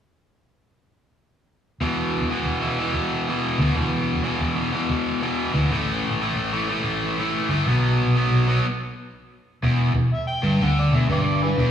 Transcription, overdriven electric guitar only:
1.81 2.29 E2 medium
1.81 2.29 B2 medium
1.81 2.31 E3 medium
2.30 2.61 E2 medium
2.30 2.61 B2 medium
2.30 2.62 E3 medium
2.61 2.78 E2 medium
2.61 2.79 B2 medium
2.61 2.80 E3 medium
2.79 3.27 E2 medium
2.79 3.27 B2 medium
2.79 3.29 E3 medium
3.28 3.58 E2 medium
3.28 3.58 B2 medium
3.28 3.60 E3 medium
3.59 3.74 E2 medium
3.59 3.75 B2 medium
3.59 3.76 E3 medium
3.76 4.23 E2 medium
3.76 4.23 B2 medium
3.76 4.24 E3 medium
4.24 4.55 E2 medium
4.24 4.55 B2 medium
4.24 4.56 E3 medium
4.56 4.72 E2 medium
4.56 4.73 B2 medium
4.56 4.73 E3 medium
4.73 5.21 E2 medium
4.73 5.21 B2 medium
4.73 5.22 E3 medium
5.22 5.53 E2 medium
5.22 5.53 B2 medium
5.22 5.54 E3 medium
5.54 5.71 E2 medium
5.54 5.71 B2 medium
5.54 5.71 E3 medium
5.72 6.20 A2 medium
5.72 6.20 E3 medium
5.72 6.21 A3 medium
6.21 6.51 A2 medium
6.21 6.52 E3 medium
6.21 6.53 A3 medium
6.52 6.68 A2 medium
6.52 6.69 E3 medium
6.52 6.69 A3 medium
6.70 7.17 A2 medium
6.70 7.18 E3 medium
6.70 7.19 A3 medium
7.18 7.49 A2 medium
7.18 7.50 E3 medium
7.18 7.50 A3 medium
7.50 7.66 A2 medium
7.50 7.67 E3 medium
7.50 7.67 A3 medium
7.67 8.15 B2 medium
7.67 8.15 F#3 medium
7.67 8.16 B3 loud
8.16 8.46 B2 medium
8.16 8.47 F#3 medium
8.16 8.48 B3 medium
8.48 8.64 B2 medium
8.48 8.64 F#3 medium
8.48 8.65 B3 medium
9.63 9.94 E2 loud
9.95 10.09 E2 medium
10.43 10.60 G2 medium
10.61 10.92 D3 medium
10.91 11.09 E2 medium
11.09 11.58 G2 loud
11.58 11.70 E2 loud

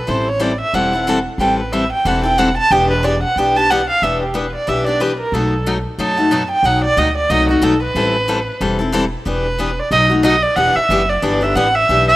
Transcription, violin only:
0.00 0.11 B4 medium
0.09 0.30 C5 medium
0.28 0.44 C#5 medium
0.42 0.60 D5 medium
0.61 0.76 E5 medium
0.74 1.07 F#5 medium
1.40 1.58 G5 medium
1.60 1.74 B4 soft
1.72 1.92 E5 medium
1.93 2.08 G5 medium
2.07 2.24 F#5 medium
2.24 2.40 G5 medium
2.38 2.57 F#5 medium
2.58 2.73 A5 loud
2.72 2.90 G5 medium
2.90 3.06 B4 medium
3.04 3.23 D5 medium
3.23 3.39 F#5 medium
3.38 3.58 G5 medium
3.57 3.72 A5 loud
3.71 3.89 F#5 medium
3.90 4.04 F5 medium
4.03 4.21 E5 medium
4.23 4.38 G4 soft
4.36 4.55 B4 medium
4.55 4.70 D5 medium
4.69 4.87 E5 medium
4.87 5.02 D5 medium
5.01 5.19 B4 medium
5.20 5.35 A#4 medium
5.34 5.66 A4 medium
6.00 6.48 A5 medium
6.51 6.67 G5 medium
6.65 6.84 F#5 medium
6.84 7.00 D5 medium
6.98 7.17 D#5 medium
7.17 7.31 D5 medium
7.30 7.49 D#5 medium
7.50 7.65 F#4 medium
7.63 7.82 A4 medium
7.83 8.57 B4 medium
9.28 9.81 B4 medium
9.79 9.92 D5 medium
9.92 10.04 D#5 medium
10.24 10.44 D#5 medium
10.43 10.58 D5 medium
10.56 10.77 F#5 loud
10.75 11.11 E5 medium
11.09 11.44 D5 medium
11.43 11.57 E5 medium
11.55 11.76 F#5 medium
11.75 12.08 E5 loud
12.08 12.15 E5 medium

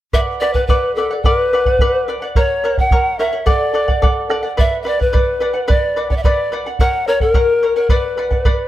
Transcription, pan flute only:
0.14 0.20 E5 loud
0.40 0.55 D5 medium
0.54 0.67 B4 medium
0.67 0.94 B4 medium
0.95 1.24 A4 medium
1.23 2.07 B4 medium
2.38 2.80 C#5 medium
2.79 3.21 F#5 medium
3.19 3.50 E5 medium
3.48 4.31 D5 medium
4.59 4.81 E5 loud
4.83 5.03 D5 medium
4.83 4.88 E5 medium
5.01 5.70 B4 medium
5.69 6.10 D5 medium
6.11 6.18 D5 medium
6.17 6.25 E5 medium
6.23 6.51 D5 medium
6.80 7.09 F#5 loud
7.08 7.23 C#5 medium
7.21 7.75 A#4 medium
7.76 7.92 A#4 medium
7.91 8.67 B4 medium

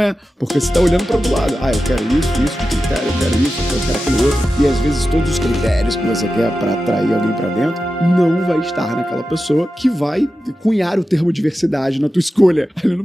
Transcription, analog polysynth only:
0.50 2.19 F4 medium
0.50 2.19 C5 medium
0.50 2.19 F5 medium
2.22 2.44 F4 medium
2.22 2.44 C5 medium
2.22 2.44 F5 medium
2.47 4.16 F4 medium
2.47 4.16 G#4 medium
2.47 4.16 F5 medium
4.19 4.41 C#4 medium
4.19 4.41 G#4 medium
4.19 4.41 C#5 medium
4.44 9.13 F4 medium
4.44 9.13 C5 medium
4.44 9.13 F5 loud

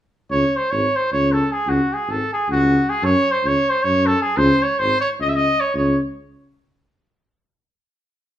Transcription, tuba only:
0.30 0.43 C#2 medium
0.72 0.84 G#1 medium
1.13 1.42 C#2 medium
1.66 1.79 C#2 medium
2.08 2.21 G#1 medium
2.49 2.79 C#2 medium
3.02 3.15 F#2 medium
3.44 3.57 C#2 medium
3.84 4.14 F#2 medium
4.37 4.51 C#2 loud
4.80 4.93 G#1 medium
5.19 5.50 C#2 medium
5.74 5.96 C#2 medium

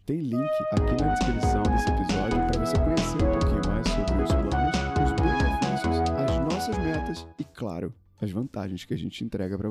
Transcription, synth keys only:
0.77 1.14 B3 medium
0.77 1.14 D#4 medium
0.77 1.14 G#4 medium
1.43 1.92 B3 medium
1.43 1.92 D#4 medium
1.43 1.92 G#4 medium
2.31 3.02 B3 medium
2.31 3.02 E4 medium
2.31 3.02 G#4 medium
3.19 3.68 B3 medium
3.19 3.68 E4 medium
3.19 3.69 G#4 medium
4.19 4.25 B3 medium
4.19 4.25 E4 medium
4.19 4.25 G#4 medium
4.30 4.67 C#4 medium
4.30 4.67 E4 medium
4.30 4.67 G#4 medium
4.96 5.45 C#4 medium
4.96 5.45 E4 medium
4.96 5.45 G#4 medium
5.84 6.55 B3 medium
5.84 6.55 E4 medium
5.84 6.55 G#4 medium
6.72 7.21 B3 medium
6.72 7.21 E4 medium
6.72 7.21 G#4 medium
7.39 7.80 E5 medium
7.72 7.78 B3 medium
7.72 7.78 E4 medium
7.72 7.78 G#4 medium

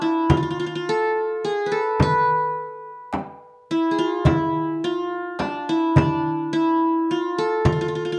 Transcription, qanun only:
0.00 1.21 D4 medium
0.00 0.36 E4 medium
0.30 0.37 F4 medium
0.37 0.42 F4 medium
0.43 0.50 F4 medium
0.50 0.59 F4 medium
0.60 0.66 F4 medium
0.66 0.75 F4 medium
0.75 2.09 F4 medium
0.89 1.51 A4 medium
1.45 1.78 G#4 medium
1.66 2.02 B4 medium
1.72 2.89 A4 medium
2.02 3.67 B4 loud
3.71 4.05 E4 medium
3.91 5.13 G#4 medium
3.99 4.32 F4 medium
4.26 4.90 E4 medium
4.84 5.75 F4 medium
5.39 5.98 D4 medium
5.69 6.53 E4 medium
5.98 7.47 D4 medium
6.53 7.17 E4 medium
7.11 7.65 F4 medium
7.38 8.18 A4 medium
7.65 7.72 F4 medium
7.72 7.81 F4 medium
7.81 7.88 F4 medium
7.88 7.95 F4 medium
7.95 8.05 F4 medium
8.05 8.12 F4 medium
8.12 8.18 F4 medium

